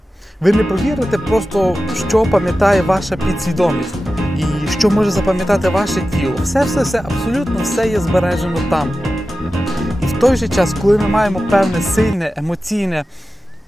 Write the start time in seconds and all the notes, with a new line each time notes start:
0.52 A#1 D#3 F3 A#3 C#4 D#4 G#4 C5, kick, closed hi-hat
0.77 F3 C#4 D#4 G#4, muted fingered electric bass stroke, muted clean electric guitar stroke, kick, snare, closed hi-hat, low conga
0.90 D#2
1.00 C#3 F3 A#3 D#4 G#4, closed hi-hat, high conga
1.15 closed hi-hat, high conga
1.26 D#3 C#4 D#4 G#4 C5, kick, closed hi-hat, high conga, low conga
1.40 closed hi-hat
1.50 F3 A#3 D#4 G#4, muted fingered electric bass stroke, closed hi-hat
1.62 F2, high conga
1.74 F2 D#3 C#4 D#4 G#4 C5, closed hi-hat, high conga
1.87 F3 A#3 D#4 G#4, snare, closed hi-hat
1.98 D#2 C#4 G#4 C5, snare, closed hi-hat, high conga
2.12 kick, closed hi-hat
2.24 F2 C#3 C#4 D#4 G#4, muted clean electric guitar stroke, kick, closed hi-hat, low conga
2.36 F3 A#3 D#4 G#4, closed hi-hat
2.48 F2 D#3, kick, closed hi-hat
2.61 high conga
2.71 F3 A#3 C#4 D#4 G#4 C5, muted clean electric guitar stroke, kick, snare, closed hi-hat, low conga
2.84 C#2
2.96 C#3, closed hi-hat, high conga
3.10 high conga
3.19 D#3 F3 A#3 C#4 D#4 G#4 C5, kick, closed hi-hat, high conga, low conga
3.33 D#4 G#4 C5
3.45 F3, closed hi-hat
3.56 A#2 F3 A#3 D#4 G#4, snare, closed hi-hat
3.69 D#4 G#4 C5, closed hi-hat, high conga
3.83 snare
3.93 A#1 F3, snare, closed hi-hat, high conga
4.05 A#1 F3 A#3 D#4 G#4, kick, closed hi-hat
4.17 F2 C#3 C#4 D#4 G#4 C5, kick, closed hi-hat, low conga
4.40 A#1 D#3 F3 A#3 D#4 G#4, kick, closed hi-hat
4.66 F3 C#4 D#4 G#4 C5, muted fingered electric bass stroke, kick, snare, closed hi-hat
4.79 D#2
4.89 C#3 F3 A#3 D#4 G#4, closed hi-hat, high conga
5.03 closed hi-hat
5.15 D#3 C#4 D#4 G#4 C5, kick, closed hi-hat, high conga, low conga
5.27 D#4 G#4 C5, closed hi-hat
5.38 F3 A#3 D#4 F4, muted fingered electric bass stroke, closed hi-hat
5.51 F2, high conga
5.63 F2 D#3 C#4 D#4 G#4 C5, snare, closed hi-hat, high conga
5.74 F3 A#3 D#4 G#4, snare, closed hi-hat
5.88 D#2 F3 C#4 D#4 G#4 C5, closed hi-hat, high conga
6.01 kick, closed hi-hat
6.12 F2 C#3 C#4 D#4 G#4 C5, kick, closed hi-hat, low conga
6.25 F3 A#3 D#4 G#4, closed hi-hat
6.37 F2 D#3, kick, closed hi-hat
6.60 F3 A#3 C#4 D#4 G#4 C5, snare, closed hi-hat, low conga
6.74 C#2
6.85 C#3, closed hi-hat, high conga
6.98 high conga
7.08 D#3 F3 A#3 C#4 D#4 G#4 C5, kick, open hi-hat, high conga, low conga
7.34 F3, closed hi-hat
7.46 A#2 F3 A#3 D#4 G#4, kick, closed hi-hat
7.58 D#3 C#4 D#4 G#4 C5, closed hi-hat, high conga
7.72 snare
7.82 A#1 F3, closed hi-hat, high conga
7.92 A#1 F3 A#3 D#4 F4, kick, closed hi-hat
8.07 F2 C#3 C#4 D#4 G#4 C5, kick, closed hi-hat, low conga
8.20 high conga
8.30 A#1 D#3 F3 A#3 D#4 A#4, kick, closed hi-hat
8.46 high conga
8.56 F3 C#4 D#4 G#4 C5, muted fingered electric bass stroke, kick, snare, closed hi-hat, low conga
8.68 D#2
8.79 C#3 F3 A#3 D#4 G#4, closed hi-hat, high conga
8.93 closed hi-hat
9.04 D#3 C#4 D#4 G#4 C5, kick, closed hi-hat, high conga, low conga
9.18 closed hi-hat
9.28 F3 A#3 D#4 G#4, muted fingered electric bass stroke, muted clean electric guitar stroke, closed hi-hat
9.40 F2
9.52 F2 D#3 C#4 D#4 G#4 C5, closed hi-hat, high conga, low conga
9.65 F3 A#3 D#4 G#4, snare, closed hi-hat
9.77 D#2 F3, closed hi-hat, high conga
9.90 kick, closed hi-hat
10.02 F2 C#3 C#4 D#4 G#4 C5, kick, closed hi-hat, low conga
10.13 F3 A#3 D#4 G#4, muted fingered electric bass stroke, closed hi-hat
10.26 F2 D#3, kick, closed hi-hat
10.50 F3 A#3 C#4 D#4 G#4 C5, kick, snare, closed hi-hat
10.62 C#2
10.76 C#3, snare, closed hi-hat, high conga
10.89 snare, high conga
10.98 D#3 F3 A#3 C#4 D#4 G#4, kick, closed hi-hat, high conga, low conga
11.02 C5
11.25 F3, closed hi-hat
11.36 A#2 F3 A#3 D#4 G#4, closed hi-hat
11.49 D#3 C#4 D#4 G#4 C5, snare, closed hi-hat, high conga, low conga
11.63 snare
11.72 A#1 F3 C#4 D#4 G#4 C5, closed hi-hat, high conga
11.85 A#1 F3 A#3 D#4 G#4, kick, closed hi-hat
11.98 F2 C#3 D#4 G#4 C5, muted clean electric guitar stroke, kick, snare, closed hi-hat, low conga
12.10 high conga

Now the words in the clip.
Ви не повірите просто, що пам'ятає ваша підсвідомість і що може запам'ятати ваше тіло. Все-все-все, абсолютно все є збережено там. І в той же час, коли ми маємо певне сильне емоційне